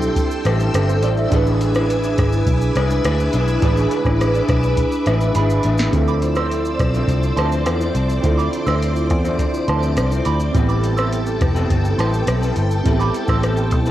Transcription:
Already playing: picked electric bass B1, clean electric guitar G3 C4 E4 A4, synth keys D4 E4 G4 A4, string machine A4 G5 C6 E6
0.02 shaker
0.16 kick, closed hi-hat, shaker
0.31 shaker
0.44 picked electric bass A1, clean electric guitar G3 C4 E4 A4, cross-stick, closed hi-hat, shaker
0.60 shaker
0.73 picked electric bass G1, clean electric guitar G3 C4 E4 A4, synth keys A4, cross-stick, closed hi-hat, shaker
0.89 synth keys C5, shaker
1.02 picked electric bass A1, clean electric guitar G3 C4 E4 A4, synth keys D5, closed hi-hat, shaker
1.17 synth keys E5, shaker
1.30 picked electric bass A1, clean electric guitar A2 D3 G#3 D4 E4 B4, synth keys D4 E4 G#4, string machine B4 G#5 D6, kick, closed hi-hat, shaker
1.35 synth keys B4
1.47 shaker
1.61 closed hi-hat, shaker
1.75 clean electric guitar G#3 D4 E4 B4, cross-stick, shaker
1.90 closed hi-hat, shaker
2.03 clean electric guitar G#3 D4 E4 B4, shaker
2.18 picked electric bass G#1, kick, cross-stick, closed hi-hat, shaker
2.32 shaker
2.46 picked electric bass B1, kick, closed hi-hat, shaker
2.61 shaker
2.75 picked electric bass C2, clean electric guitar G#3 D4 E4 B4, cross-stick, closed hi-hat, shaker
2.90 shaker
3.04 picked electric bass D2, clean electric guitar G#3 D4 E4 B4, cross-stick, closed hi-hat, shaker
3.20 shaker
3.33 picked electric bass B1, clean electric guitar G#3 D4 E4 B4, closed hi-hat, shaker
3.48 shaker
3.60 picked electric bass A1, clean electric guitar A2 D3 G#3 D4 E4 B4, synth keys D4 E4 G#4, kick, closed hi-hat, shaker
3.65 synth keys B4
3.77 shaker
3.91 closed hi-hat, shaker
4.04 picked electric bass A1, clean electric guitar G#3 D4 E4 B4, kick, cross-stick, shaker
4.21 cross-stick, closed hi-hat, shaker
4.34 clean electric guitar G#3 D4 E4 B4, shaker
4.49 picked electric bass B1, kick, cross-stick, closed hi-hat, shaker
4.63 shaker
4.77 kick, closed hi-hat, shaker
4.92 shaker
5.06 picked electric bass A1, clean electric guitar G#3 D4 E4 B4, synth keys E5, cross-stick, closed hi-hat, shaker
5.21 shaker
5.35 picked electric bass G#1, clean electric guitar G#3 D4 E4 B4, synth keys B5, closed hi-hat, shaker
5.50 shaker
5.63 picked electric bass A1, clean electric guitar G#3 D4 E4 B4, closed hi-hat, shaker
5.78 snare, shaker
5.91 picked electric bass D2, clean electric guitar D3 F3 C4 E4, synth keys C4 E4 F4, string machine C5 D5 D6 E6, kick, closed hi-hat, shaker
5.96 synth keys A4
6.08 synth bell B5 D6, shaker
6.22 closed hi-hat, shaker
6.35 clean electric guitar F3 C4 E4, synth bell C6 E6, cross-stick, shaker
6.51 closed hi-hat, shaker
6.65 shaker
6.79 picked electric bass B1, kick, cross-stick, closed hi-hat, shaker
6.94 clean electric guitar D3 F3 C4 E4, shaker
7.08 picked electric bass C2, kick, closed hi-hat, shaker
7.23 shaker
7.37 picked electric bass D2, clean electric guitar D3 F3 C4 E4, synth bell A5 C6, cross-stick, closed hi-hat, shaker
7.52 shaker
7.66 picked electric bass E2, cross-stick, closed hi-hat, shaker
7.80 clean electric guitar F3 C4 E4, shaker
7.95 picked electric bass C2, closed hi-hat, shaker
8.09 shaker
8.21 picked electric bass D2, clean electric guitar D3 F3 C4, synth keys C4 E4 F4, kick, closed hi-hat, shaker
8.25 clean electric guitar E4, synth keys A4
8.37 synth bell B5 D6, shaker
8.53 closed hi-hat, shaker
8.66 picked electric bass D2, clean electric guitar F3 C4 E4, synth bell C6 E6, cross-stick, shaker
8.82 closed hi-hat, shaker
8.96 shaker
9.10 picked electric bass E2, kick, closed hi-hat, shaker
9.24 clean electric guitar D3 F3 C4 E4, shaker
9.39 kick, closed hi-hat, shaker
9.54 shaker
9.68 picked electric bass D2, clean electric guitar D3 F3 C4 E4, synth bell A5 C6, cross-stick, closed hi-hat, shaker
9.83 shaker
9.97 picked electric bass C2, cross-stick, closed hi-hat, shaker
10.11 clean electric guitar F3 C4 E4, shaker
10.25 picked electric bass D2, synth bell B5 D6, closed hi-hat, shaker
10.40 shaker
10.52 picked electric bass A1, clean electric guitar G3 C4 E4, synth keys C4 E4 G4, string machine A4 G5 A5, kick, closed hi-hat, shaker
10.56 synth keys B3, clean electric guitar B4
10.69 synth bell B5 D6, shaker
10.84 closed hi-hat, shaker
10.97 clean electric guitar G3 C4 E4, synth bell C6 E6, cross-stick, shaker
11.13 closed hi-hat, shaker
11.27 shaker
11.41 picked electric bass F1, kick, cross-stick, closed hi-hat, shaker
11.55 clean electric guitar A2 E3 G3 C4 E4 B4, shaker
11.70 picked electric bass G1, kick, closed hi-hat, shaker
11.85 shaker
11.98 picked electric bass A1, clean electric guitar G3 C4 E4 B4, synth bell A5 C6, cross-stick, closed hi-hat, shaker
12.14 shaker
12.27 picked electric bass B1, cross-stick, closed hi-hat, shaker
12.42 clean electric guitar G3 C4 E4 B4, shaker
12.56 picked electric bass G1, closed hi-hat, shaker
12.71 shaker
12.83 picked electric bass A1, clean electric guitar G3 C4 E4 B4, synth keys C4 E4 G4, kick, closed hi-hat, shaker
12.89 synth keys B3
12.99 synth bell B5 D6, shaker
13.14 closed hi-hat, shaker
13.28 picked electric bass A1, clean electric guitar G3 C4 E4, synth bell C6 E6, kick, cross-stick, shaker
13.43 cross-stick, closed hi-hat, shaker
13.57 shaker
13.71 picked electric bass B1, kick, closed hi-hat, shaker
13.86 clean electric guitar C4 E4 B4, shaker

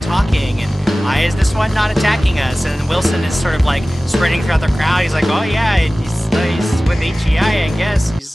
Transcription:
0.05 picked electric bass A1, open hi-hat
0.19 kick
0.32 picked electric bass G1, kick, open hi-hat
0.59 picked electric bass G1, open hi-hat
0.87 picked electric bass G2, snare, open hi-hat
1.14 picked electric bass G1, open hi-hat
1.42 picked electric bass G1, kick, open hi-hat
1.68 picked electric bass G1, open hi-hat
1.96 picked electric bass D2, snare, open hi-hat
2.23 picked electric bass F1, kick, open hi-hat
2.50 picked electric bass F1, open hi-hat
2.77 picked electric bass F1, open hi-hat
2.92 snare
3.04 picked electric bass F2, snare, open hi-hat
3.32 picked electric bass F1, open hi-hat
3.60 picked electric bass F1, kick, open hi-hat
3.86 picked electric bass F1, open hi-hat
4.13 picked electric bass C2, snare, open hi-hat
4.40 picked electric bass F#1, open hi-hat
4.55 kick
4.68 picked electric bass G1, kick, open hi-hat
4.95 picked electric bass G1, open hi-hat
5.09 snare
5.22 picked electric bass G2, snare, open hi-hat
5.50 picked electric bass G1, open hi-hat
5.77 picked electric bass A1, kick, open hi-hat
6.04 picked electric bass A1, open hi-hat
6.32 picked electric bass E2, snare, open hi-hat
6.59 picked electric bass A2, snare
6.72 floor tom
6.86 picked electric bass A1, kick, crash
7.13 picked electric bass A1, closed hi-hat
7.28 kick
7.41 picked electric bass G1, snare, closed hi-hat
7.68 picked electric bass A1, closed hi-hat
7.96 picked electric bass A1, kick, closed hi-hat

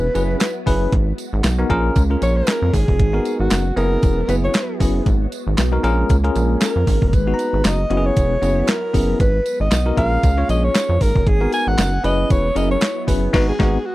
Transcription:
Already playing: string machine F#3 B3 E4, alto saxophone B4
0.15 analog synth bass F#1, tine electric piano C#4 E4 G#4 B4, closed hi-hat, tambourine
0.40 snare, clap, closed hi-hat, tambourine
0.66 analog synth bass F#1, tine electric piano C#4 E4 G#4 B4, kick, open hi-hat, tambourine
0.92 analog synth bass G#1, string machine G#3 F#4, kick, closed hi-hat
1.18 closed hi-hat, tambourine
1.33 analog synth bass G#1
1.44 analog synth bass B1, snare, clap, closed hi-hat, tambourine
1.59 tine electric piano B3 D#4 F#4 A#4
1.70 analog synth bass A#1, string machine A#3 C#4, tine electric piano C#4 F4 G#4 A#4, kick, closed hi-hat
1.96 analog synth bass C#2, kick, closed hi-hat, tambourine
2.10 tine electric piano C#4 F4 G#4 A#4
2.22 analog synth bass A#1, alto saxophone C#5, closed hi-hat, tambourine
2.37 alto saxophone A#4
2.47 snare, clap, closed hi-hat, tambourine
2.62 analog synth bass F2
2.73 analog synth bass G#1, alto saxophone G#4, kick, open hi-hat, tambourine
2.88 analog synth bass F1, kick
2.99 analog synth bass G#1, string machine B3 F#4, kick, closed hi-hat
3.13 tine electric piano B3 D#4 F#4 A#4
3.25 closed hi-hat, tambourine
3.40 analog synth bass G#1, alto saxophone F#4
3.50 analog synth bass F#1, snare, clap, closed hi-hat, tambourine
3.76 analog synth bass F#1, string machine F#3 E4, tine electric piano B3 C#4 E4 G#4, alto saxophone A#4, closed hi-hat, tambourine
4.02 analog synth bass E1, kick, closed hi-hat, tambourine
4.28 analog synth bass F#1, tine electric piano B3 C#4 E4 G#4, alto saxophone B4, closed hi-hat, tambourine
4.44 alto saxophone C#5
4.54 snare, clap, closed hi-hat, tambourine
4.80 analog synth bass F#1, tine electric piano B3 C#4 E4 G#4, kick, open hi-hat, tambourine
5.06 analog synth bass G#1, string machine G#3 F#4, kick, closed hi-hat, tambourine
5.32 closed hi-hat, tambourine
5.47 analog synth bass G#1
5.58 analog synth bass B1, snare, clap, closed hi-hat, tambourine
5.72 tine electric piano B3 D#4 F#4 A#4
5.83 analog synth bass A#1, string machine A#3 C#4, tine electric piano C#4 F4 G#4 A#4, closed hi-hat, tambourine
6.09 analog synth bass C#2, kick, closed hi-hat, tambourine
6.24 tine electric piano C#4 F4 G#4 A#4, closed hi-hat
6.35 analog synth bass A#1, closed hi-hat, tambourine
6.61 alto saxophone A#4, snare, clap, closed hi-hat, tambourine
6.76 analog synth bass F2
6.87 analog synth bass G#1, kick, open hi-hat, tambourine
7.02 analog synth bass F1, kick
7.08 alto saxophone A#4
7.13 analog synth bass G#1, string machine B3 F#4, alto saxophone B4, kick, closed hi-hat, tambourine
7.27 tine electric piano B3 D#4 F#4 G#4
7.34 tine electric piano A#5
7.39 closed hi-hat, tambourine
7.53 analog synth bass G#1
7.64 analog synth bass F#1, alto saxophone D#5, snare, clap, closed hi-hat, tambourine
7.90 analog synth bass F#1, string machine F#3 E4, tine electric piano B3 C#4 E4 F#4, closed hi-hat
7.97 tine electric piano G#4
8.06 alto saxophone C#5
8.16 analog synth bass E1, kick, closed hi-hat, tambourine
8.42 analog synth bass F#1, tine electric piano B3 C#4 E4 G#4, closed hi-hat, tambourine
8.67 alto saxophone A#4, snare, clap, closed hi-hat, tambourine
8.93 analog synth bass F#1, tine electric piano B3 C#4 E4 G#4, kick, open hi-hat, tambourine
9.20 analog synth bass G#1, string machine G#3 F#4, alto saxophone B4, kick, closed hi-hat, tambourine
9.46 closed hi-hat, tambourine
9.60 analog synth bass G#1, alto saxophone D#5
9.71 analog synth bass B1, snare, clap, closed hi-hat, tambourine
9.86 tine electric piano B3 D#4 F#4 A#4
9.97 analog synth bass A#1, string machine A#3 C#4, tine electric piano C#4 F4 G#4 A#4, alto saxophone F5, kick, closed hi-hat, tambourine
10.23 analog synth bass C#2, kick, closed hi-hat, tambourine
10.37 tine electric piano C#4 F4 G#4 C#5
10.49 analog synth bass A#1, alto saxophone D#5, closed hi-hat, tambourine
10.65 alto saxophone C#5
10.74 snare, clap, closed hi-hat, tambourine
10.89 analog synth bass F2
11.01 analog synth bass G#1, alto saxophone A#4, kick, open hi-hat, tambourine
11.15 analog synth bass F1, kick
11.27 analog synth bass G#1, string machine B3 F#4, alto saxophone G#4, kick, closed hi-hat
11.40 tine electric piano B3 D#4 F#4 A#4
11.52 alto saxophone G#5, closed hi-hat, tambourine
11.67 analog synth bass G#1, alto saxophone F#5
11.78 analog synth bass F#1, snare, clap, closed hi-hat, tambourine
12.04 analog synth bass F#1, string machine F#3 E4, tine electric piano C#4 E4 G#4 B4, alto saxophone D#5, closed hi-hat, tambourine
12.30 analog synth bass E1, alto saxophone C#5, kick, closed hi-hat, tambourine
12.56 analog synth bass F#1, tine electric piano C#4 E4 G#4 A#4, alto saxophone D#5, closed hi-hat, tambourine
12.71 alto saxophone C#5
12.81 snare, clap, closed hi-hat, tambourine
13.07 analog synth bass F#1, tine electric piano C#4 E4 G#4 B4, kick, open hi-hat, tambourine
13.33 analog synth bass G#1, string machine G#3 F#4, tine electric piano B3 D#4 F#4, alto saxophone B4, kick, snare, crash
13.49 alto saxophone G#4
13.59 analog synth bass G#1, tine electric piano B3 D#4 F#4, kick, snare
13.86 alto saxophone F#4

